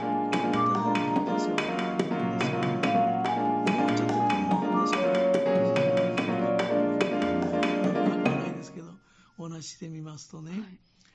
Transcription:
Already playing: A#1 G#5
0.01 G#3 A#3 D4 F4
0.12 high bongo, high conga
0.32 high bongo, high conga, high timbale, low timbale, claves
0.43 G#3 A#3 D4 F4
0.53 A#2 D6, high bongo, high conga, high timbale
0.75 A#5, high bongo, high conga
0.85 G#3 A#3 D4 F4
0.95 high conga, high timbale, claves
1.16 D#2, high bongo, low bongo, high conga, low timbale
1.27 G#3 A#3 D4 F4
1.38 high bongo
1.58 D#5, high bongo, high conga, high timbale, claves
1.68 F#3 A#3 C#4 F4
1.78 high bongo, high conga, high timbale
1.99 high bongo, high conga, high timbale, low timbale
2.11 F#3 A#3 C#4 F4
2.19 A#1, high bongo, high conga
2.41 D#5, high bongo, high conga, low conga, high timbale, claves
2.52 F#3 A#3 C#4 F4
2.63 high conga, low conga, high timbale
2.83 A#1 F5, high bongo, low bongo, high conga, high timbale, low timbale, claves
2.94 F#3 A#3 C#4 F4
3.04 F#5, high bongo, high conga
3.25 G#5, high bongo, high conga, high timbale
3.36 G#3 A#3 D4 F4
3.46 high bongo, high conga
3.66 high bongo, high conga, high timbale, low timbale, claves
3.78 G#3 A#3 D4 F4
3.88 A#2, high bongo, high conga, high timbale
4.09 G#5, high bongo, high conga
4.20 G#3 A#3 D4 G#4
4.30 F2, high conga, high timbale, claves
4.51 D#2 A#5, high bongo, low bongo, high conga, low timbale
4.62 G#3 A#3 D4 F4
4.72 D6, high bongo, high conga
4.93 C#5, high bongo, high conga, high timbale, claves
5.03 F#3 A#3 C#4 F4
5.14 high bongo, high conga, high timbale
5.34 high bongo, high conga, high timbale, low timbale
5.45 F#3 A#3 C#4 G#4
5.55 A#1, high bongo, high conga
5.76 C#5, high bongo, high conga, low conga, high timbale, claves
5.86 F#3 A#3 C#4 F4
5.97 D#5, high conga, high timbale
6.17 A#1, high bongo, low bongo, high conga, high timbale, low timbale, claves
6.28 F#3 A#3 C#4 F4
6.38 D5, high bongo, high conga
6.59 high bongo, high conga, high timbale
6.70 G#3 A#3 D4 F4
6.80 high bongo, high conga
7.01 high bongo, high conga, high timbale, low timbale, claves
7.11 G#3 A#3 D4 F4
7.22 F2, high bongo, high conga, high timbale
7.42 high bongo, high conga
7.53 G#3 A#3 D4 F4
7.63 F2, high bongo, high conga, high timbale, claves
7.84 D#2 D5, high conga, low timbale
7.95 G#3 A#3 D4 F4
8.06 F5, low bongo, high conga
8.26 D#2 F#3 A#3 C#4 F4 D#5, low bongo, low conga, low timbale, claves

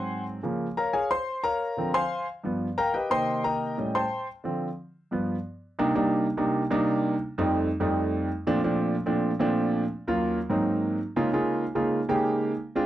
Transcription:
Already playing: G#2 F#3 C4 C5 F#5 G#5 C6
0.43 C#3 F3 A#3
0.77 A#4 C#5 F5 A#5
0.93 G#4 C#5 F5 G#5
1.11 C5 C6
1.44 A#4 C#5 F5 A#5
1.77 D3 F3 C4
1.94 C5 F5 G#5 C6
2.44 G2 F3 B3
2.78 A#4 F5 G5 A#5
2.94 G4 B4 D#5 G5
3.10 C3 D#3 A#3 C5 D#5 G5 C6
3.44 A#4 D#5 G5 A#5
3.78 A2 G3 C#4
3.95 C5 G5 A5 C6
4.44 D3 F3 C4
5.11 G2 F3 B3
5.79 C3 G3 A#3 D4 D#4
5.95 C3 G3 A#3 D4 D#4
6.37 C3 G3 A#3 D4 D#4
6.70 C3 G3 A#3 D4 D#4
7.38 F2 G3 A3 C4 D#4
7.80 F2 G3 A3 C4 D#4
8.47 A#2 F3 A3 C4 D4
8.64 A#2 F3 A3 C4 D4
9.06 A#2 F3 A3 C4 D4
9.39 A#2 F3 A3 C4 D4
10.07 D#2 F#3 A#3 C#4 F4
10.50 G#2 F#3 A#3 C4 D#4
11.16 C#3 G#3 A#3 D#4 F4
11.33 C#3 G#3 A#3 D#4 F4
11.75 C#3 G#3 A#3 D#4 F4
12.09 C#3 G#3 A#3 D#4 G4
12.75 G#3 C4 D4 F4

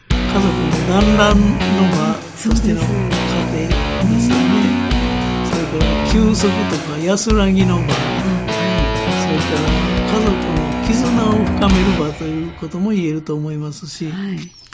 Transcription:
0.11 B1 B2 F#3 B3, kick, open hi-hat
0.42 open hi-hat
0.71 B1 B2 F#3, snare, open hi-hat
1.00 D2 D3 A3 D4, kick, open hi-hat
1.30 B1 B2 F#3, kick, open hi-hat
1.61 F#2 F#3 C#4 F#4, open hi-hat
1.91 snare, open hi-hat
2.21 open hi-hat
2.51 kick, open hi-hat
2.81 B1 B2 F#3, open hi-hat
3.10 B1 B2 F#3 B3, snare, open hi-hat
3.40 B1 B2 F#3, open hi-hat
3.70 D2 D3 A3 D4, kick, open hi-hat
4.00 B1 B2 F#3, open hi-hat
4.30 F#2 F#3 C#4 F#4, snare, open hi-hat
4.62 open hi-hat
4.90 B1 B2 F#3 B3, kick, open hi-hat
5.21 open hi-hat
5.50 B1 B2 F#3, snare, open hi-hat
5.81 D2 D3 A3 D4, kick, open hi-hat
6.10 B1 B2 F#3, kick, open hi-hat
6.40 F#2 F#3 C#4 F#4, open hi-hat
6.71 snare, open hi-hat
7.01 open hi-hat
7.30 kick, open hi-hat
7.60 B1 B2 F#3, open hi-hat
7.89 B1 B2 F#3 B3, snare, open hi-hat
8.18 B1 B2 F#3, open hi-hat
8.47 A2 A3 E4 A4, snare
8.78 kick
8.94 snare
9.07 F#2 F#3 C#4 F#4, snare
9.37 F2 F3 C4 F4, snare
9.55 snare
9.66 B1 B2 F#3, kick, crash
9.71 B3
9.97 kick, crash
10.12 crash
10.27 kick, crash
10.42 crash
10.57 kick, crash
10.72 crash
10.86 kick, crash
11.04 snare
11.17 high tom
11.32 mid tom
11.47 mid tom
11.62 floor tom
11.67 B1 B2 F#3 B3, kick, crash
11.73 snare

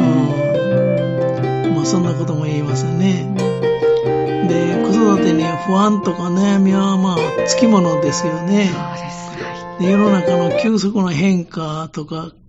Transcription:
Already playing: E5
0.03 C3 E4
0.30 D5
0.54 C5
0.71 C3
0.77 D5
0.97 C5
1.17 G4 A4
1.37 C3
1.43 G4
1.64 E4
1.83 C4
2.04 C3
2.48 G4
2.68 C3 G4
3.36 C3 G4 A#4
3.62 G4 A#4
3.82 G4 A#4
4.03 C3 D#4 G4
4.26 D#4 G4
4.48 C4 D#4 G4
4.70 D3 A#3 D#4
4.93 A#3 D#4
5.14 E3 A#3 D#4
5.37 F3
5.41 F4
6.03 F3
6.71 F3
7.17 G4 C5
7.38 F3 C5 D#5
7.61 C5
7.84 A4
8.06 F3 A4
8.72 F3
9.40 F3 A4
9.83 D#5
10.06 F3 C5
10.27 G4
10.50 D#5
10.54 F4

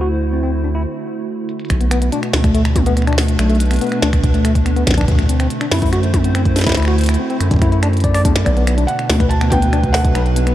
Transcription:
Already playing: D2 D3 A3 E4 F#4 C5
0.01 F#4
0.33 C4
0.43 C4
0.64 D4
0.75 E4
1.49 closed hi-hat
1.60 closed hi-hat
1.65 closed hi-hat
1.70 B1 B2, finger snap, kick, closed hi-hat
1.81 B3, closed hi-hat
1.91 B3, finger snap, closed hi-hat
2.02 B3, closed hi-hat
2.12 D4, closed hi-hat
2.23 finger snap, closed hi-hat
2.33 D2, snare, open hi-hat, high tom
2.44 A3, finger snap, kick, closed hi-hat
2.54 A3 D4, closed hi-hat
2.65 finger snap, closed hi-hat
2.76 B3, kick, closed hi-hat, high tom
2.86 B3, closed hi-hat
2.97 B3, finger snap, closed hi-hat
3.02 finger snap
3.07 D4, finger snap, closed hi-hat
3.13 finger snap
3.18 finger snap, snare, open hi-hat
3.22 B4
3.28 closed hi-hat
3.39 B1 A3, finger snap, closed hi-hat
3.50 A3, closed hi-hat
3.55 closed hi-hat
3.60 closed hi-hat
3.66 closed hi-hat
3.71 B3, finger snap, closed hi-hat
3.73 closed hi-hat
3.76 closed hi-hat
3.79 B3, closed hi-hat
3.81 closed hi-hat
3.84 closed hi-hat
3.87 closed hi-hat
3.89 finger snap, closed hi-hat
3.92 B3, closed hi-hat
4.02 D2 D4, snare, closed hi-hat
4.13 finger snap, kick, closed hi-hat
4.24 kick, closed hi-hat
4.34 A3, closed hi-hat
4.45 A3, finger snap, closed hi-hat
4.55 kick, closed hi-hat
4.66 B3, finger snap, closed hi-hat
4.76 B3, closed hi-hat
4.87 B1 B3, finger snap, kick, snare, closed hi-hat
4.91 kick, snare
4.94 D4, finger snap, kick, snare
4.98 kick, closed hi-hat
5.01 finger snap, kick
5.05 D2, kick
5.08 D3, kick, closed hi-hat
5.12 kick
5.15 kick
5.19 finger snap, kick, closed hi-hat
5.22 kick
5.26 C4, kick, closed hi-hat
5.40 C4, finger snap, closed hi-hat
5.47 C5, closed hi-hat
5.61 D4, finger snap, closed hi-hat
5.70 F#2 E4, snare, open hi-hat, high tom
5.79 E4, kick, closed hi-hat, open hi-hat
5.86 open hi-hat
5.93 F#4, finger snap, closed hi-hat
6.03 closed hi-hat
6.14 finger snap, kick, closed hi-hat, high tom
6.24 C4, closed hi-hat
6.35 C4, finger snap, closed hi-hat
6.45 kick, closed hi-hat
6.56 D4, snare, open hi-hat
6.59 snare
6.61 snare
6.64 finger snap, kick, snare
6.67 E4, finger snap, snare, closed hi-hat
6.69 finger snap, snare
6.72 finger snap, snare
6.75 D2 E4, finger snap, snare, closed hi-hat
6.80 finger snap
6.82 finger snap, closed hi-hat
6.85 F#4, finger snap
6.88 finger snap
6.98 closed hi-hat
7.01 closed hi-hat
7.04 closed hi-hat
7.06 finger snap, closed hi-hat
7.14 closed hi-hat
7.19 C4
7.30 C4, closed hi-hat
7.41 F#2, finger snap, closed hi-hat
7.51 D4, kick, closed hi-hat
7.54 kick
7.56 kick
7.59 kick
7.62 E4, finger snap, kick, closed hi-hat
7.72 E4, closed hi-hat
7.83 D4, finger snap, closed hi-hat
7.93 closed hi-hat
7.97 closed hi-hat
8.00 kick, closed hi-hat
8.04 D5, closed hi-hat
8.14 D5, finger snap, open hi-hat
8.25 E2 D4, kick, closed hi-hat
8.36 F#2, finger snap, snare, closed hi-hat
8.45 B1 B2 B3 D5, finger snap, kick, closed hi-hat
8.57 B3, closed hi-hat
8.61 D4
8.67 B3, finger snap, closed hi-hat
8.78 D4, closed hi-hat
8.87 B4 F#5, closed hi-hat
8.99 F#3, finger snap, closed hi-hat
9.10 D2 A3, snare, open hi-hat, high tom
9.20 B4, finger snap, kick, closed hi-hat
9.29 A5, closed hi-hat
9.41 B3, finger snap, closed hi-hat
9.50 B3 G5, kick, closed hi-hat, high tom
9.62 B3, closed hi-hat
9.73 D4, finger snap, closed hi-hat
9.83 kick, closed hi-hat
9.93 F#5, finger snap, snare, open hi-hat
10.05 A3, kick, closed hi-hat
10.15 B1 B4, finger snap, closed hi-hat
10.26 closed hi-hat
10.36 B3, closed hi-hat
10.47 B3, finger snap, closed hi-hat

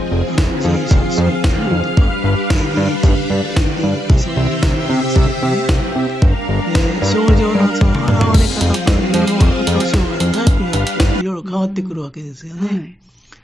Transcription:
Already playing: F3 C4 G#4 F5
0.11 F1
0.38 F1, kick, snare
0.64 F2
0.91 F1, kick
1.17 F2
1.44 F1, kick, snare
1.71 F2
1.97 G1 G3 D4 B4, kick
2.24 G1
2.50 G1, kick, snare
2.77 G2
3.03 G1, kick
3.30 G2
3.56 G1, kick, snare
3.83 G2
4.10 C2 C3 C4 G4 E5, kick
4.36 C2
4.63 C2, kick, snare
4.89 C3
5.16 C2, kick
5.43 C3
5.69 C2, kick, snare
5.96 C3
6.22 G1 G3 D4 A#4 F5, kick
6.49 G1
6.75 G1, kick, snare
7.02 G2
7.28 G1, kick
7.55 G2
7.81 G1, kick, high tom
7.95 mid tom
8.08 G2, mid tom
8.21 floor tom
8.34 F1 F3 C4 G#4, kick, crash
8.61 F1, closed hi-hat
8.74 closed hi-hat
8.87 F1, kick, snare, closed hi-hat
9.14 F2, closed hi-hat
9.27 closed hi-hat
9.41 F1, kick, closed hi-hat
9.67 F2, closed hi-hat
9.80 closed hi-hat
9.94 F1, kick, snare, closed hi-hat
10.20 F2, closed hi-hat
10.34 closed hi-hat
10.47 G1 G3 D4 B4, kick, closed hi-hat
10.73 G1, closed hi-hat
10.87 closed hi-hat
11.00 G1, kick, snare, closed hi-hat

